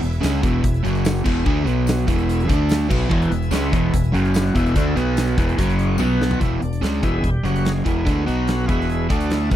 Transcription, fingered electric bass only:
0.02 0.21 E1 medium
0.23 0.42 C#2 medium
0.44 0.62 E1 loud
0.64 0.83 E1 medium
0.85 1.23 F#1 medium
1.26 1.45 E1 medium
1.46 1.65 D2 medium
1.67 2.05 B1 medium
2.08 2.46 E1 loud
2.49 2.87 D2 medium
2.91 3.10 B1 loud
3.11 3.30 E1 loud
3.30 3.50 E1 medium
3.51 3.70 C#2 loud
3.73 3.92 E1 loud
3.94 4.12 E1 medium
4.13 4.52 F#1 medium
4.55 4.74 E1 medium
4.76 4.95 D2 medium
4.96 5.34 B1 medium
5.37 5.57 E1 loud
5.59 5.97 F#1 medium
5.99 6.38 B1 medium
6.41 6.60 E1 medium
6.61 6.81 E1 medium
6.82 7.01 C#2 medium
7.04 7.22 E1 medium
7.24 7.43 E1 medium
7.43 7.82 F#1 medium
7.86 8.05 E1 medium
8.07 8.26 D2 medium
8.28 8.66 B1 medium
8.69 9.07 E1 loud
9.11 9.49 D2 medium
9.51 9.55 B1 medium

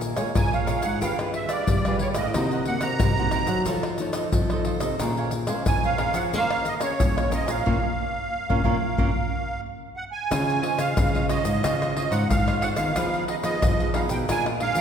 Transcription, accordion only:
0.37 0.53 G#5 medium
0.54 0.87 F5 medium
0.83 1.00 F#5 medium
1.02 1.17 F5 medium
1.34 1.52 E5 medium
1.49 1.96 D5 medium
2.01 2.08 C#5 medium
2.17 2.64 D#5 medium
2.66 2.84 F#5 loud
2.82 3.62 A#5 loud
5.67 5.84 G#5 loud
5.85 6.18 F5 medium
6.16 6.23 F#5 medium
6.35 6.68 F5 loud
6.67 6.75 D#5 medium
6.82 7.34 C#5 medium
7.34 7.50 D#5 medium
7.49 9.61 F5 medium
9.96 10.04 F#5 loud
10.12 10.82 G#5 medium
10.79 11.26 F5 medium
11.30 11.94 D#5 loud
11.96 12.14 D#5 medium
12.11 12.28 F#5 medium
12.30 12.64 F5 loud
12.62 12.70 F#5 loud
12.77 13.24 F5 medium
13.29 13.36 D#5 medium
13.43 13.91 D#5 loud
13.94 14.02 F5 medium
14.11 14.18 G5 loud
14.30 14.45 G#5 loud
14.62 14.80 F5 loud

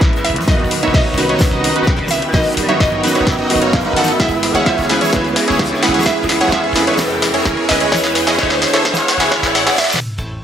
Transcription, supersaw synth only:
0.48 0.63 D#4 loud
0.48 0.63 F#4 medium
0.48 0.63 B4 loud
0.83 1.15 D#4 medium
0.83 1.15 F#4 medium
0.83 1.15 C#5 medium
1.18 1.26 D#4 medium
1.18 1.26 F#4 medium
1.18 1.26 B4 medium
1.29 1.50 D#4 medium
1.29 1.50 F#4 medium
1.29 1.50 C#5 loud
1.52 1.73 D#4 medium
1.52 1.73 F#4 medium
1.52 1.73 D#5 loud
1.76 1.91 D#4 loud
1.76 1.91 F#4 medium
1.76 1.91 B4 loud
2.34 2.49 D#4 medium
2.34 2.49 F#4 medium
2.34 2.49 B4 loud
2.69 3.01 D#4 medium
2.69 3.01 F#4 medium
2.69 3.01 C#5 medium
3.04 3.12 D#4 medium
3.04 3.12 F#4 medium
3.04 3.12 B4 loud
3.15 3.36 D#4 medium
3.15 3.36 F#4 medium
3.15 3.36 C#5 loud
3.38 3.59 D#4 medium
3.38 3.59 F#4 medium
3.38 3.59 D#5 loud
3.62 3.77 D#4 loud
3.62 3.77 F#4 medium
3.62 3.77 C#5 loud
3.85 3.94 D#4 medium
3.85 3.94 F#4 medium
3.85 3.94 B4 loud
3.97 4.12 D#4 medium
3.97 4.12 F#4 medium
3.97 4.12 A4 loud
4.20 4.35 E4 medium
4.20 4.35 G#4 medium
4.20 4.35 B4 loud
4.55 4.87 E4 medium
4.55 4.87 G#4 medium
4.55 4.87 C#5 medium
4.90 4.98 E4 medium
4.90 4.98 G#4 medium
4.90 4.98 B4 medium
5.01 5.11 E4 medium
5.01 5.11 G#4 medium
5.01 5.11 C#5 medium
5.13 5.28 E4 medium
5.13 5.28 G#4 medium
5.13 5.28 B4 loud
5.48 5.80 E4 medium
5.48 5.80 G#4 medium
5.48 5.80 C#5 medium
5.83 5.91 E4 medium
5.83 5.91 G#4 medium
5.83 5.91 B4 medium
5.94 6.04 E4 medium
5.94 6.04 G#4 medium
5.94 6.04 C#5 medium
6.06 6.21 E4 medium
6.06 6.21 G#4 medium
6.06 6.21 B4 loud
6.41 6.73 E4 medium
6.41 6.73 G#4 medium
6.41 6.73 C#5 medium
6.76 6.85 E4 medium
6.76 6.85 G#4 medium
6.76 6.85 B4 medium
6.87 6.97 E4 medium
6.87 6.97 G#4 medium
6.87 6.97 C#5 loud
6.99 7.14 E4 medium
6.99 7.14 G#4 medium
6.99 7.14 B4 loud
7.34 7.66 E4 medium
7.34 7.66 G#4 medium
7.34 7.66 C#5 medium
7.69 7.78 E4 medium
7.69 7.78 G#4 medium
7.69 7.78 B4 medium
7.80 7.90 E4 medium
7.80 7.90 G#4 medium
7.80 7.90 C#5 loud
7.92 8.07 G#4 medium
7.92 8.07 B4 loud
8.27 8.37 E4 medium
8.27 8.37 G#4 medium
8.27 8.37 C#5 medium
8.38 8.53 E4 loud
8.38 8.53 G#4 medium
8.38 8.53 B4 loud
8.73 8.83 E4 medium
8.73 8.83 G#4 medium
8.73 8.83 C#5 medium
8.85 9.00 E4 loud
8.85 9.00 B4 loud
9.20 9.30 E4 medium
9.20 9.30 G#4 medium
9.20 9.30 C#5 medium
9.31 9.46 B4 loud
9.66 9.76 E4 medium
9.66 9.76 G#4 medium
9.66 9.76 C#5 medium
9.78 9.93 B4 loud

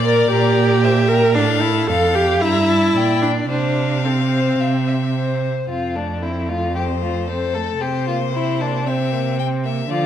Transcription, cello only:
0.00 0.28 A#2 medium
0.30 1.37 A#2 medium
1.36 1.90 A2 medium
1.88 2.43 F2 medium
2.41 2.94 G2 medium
2.95 3.49 A#2 soft
3.49 4.58 C3 soft
4.60 5.47 C3 soft
5.70 7.77 F2 soft
7.81 9.87 C3 soft
9.90 10.05 D3 soft

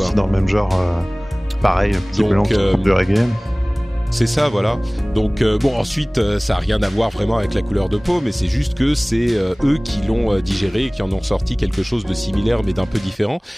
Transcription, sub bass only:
0.09 0.52 D#1 loud
1.01 1.28 F1 loud
1.49 1.54 D#1 medium
1.62 1.89 D#1 loud
2.23 2.51 A1 medium
2.54 2.97 A#1 loud
3.46 3.73 C2 loud
3.94 4.06 A#1 medium
4.07 4.34 A#2 loud
4.38 4.65 A#2 loud
4.68 4.95 A#1 medium
4.99 5.42 D#1 loud
5.91 6.18 F1 loud
6.39 6.44 D#1 soft
6.52 6.79 D#1 loud
7.13 7.40 A1 medium
7.44 7.87 A#1 loud
8.35 8.63 C2 loud
8.84 8.89 A#1 soft
8.97 9.24 A#1 medium
9.58 9.85 D1 medium
9.89 10.32 D#1 loud
10.80 11.08 F1 loud
11.29 11.34 D#1 soft
11.41 11.69 D#1 loud
12.03 12.30 A1 medium

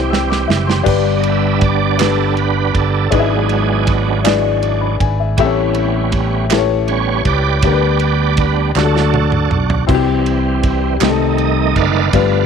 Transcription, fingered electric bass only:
0.00 0.45 C2 loud
0.49 0.84 F#1 medium
0.87 2.71 G1 medium
2.75 3.09 G1 medium
3.12 4.96 G#1 loud
5.01 5.35 G#1 medium
5.38 7.22 A1 loud
7.25 7.60 C#2 medium
7.63 8.72 D2 medium
8.76 9.47 D2 loud
9.51 9.85 B1 medium
9.89 10.97 C2 loud
11.01 11.72 C2 loud
11.76 12.10 F#1 medium
12.13 12.45 G1 loud

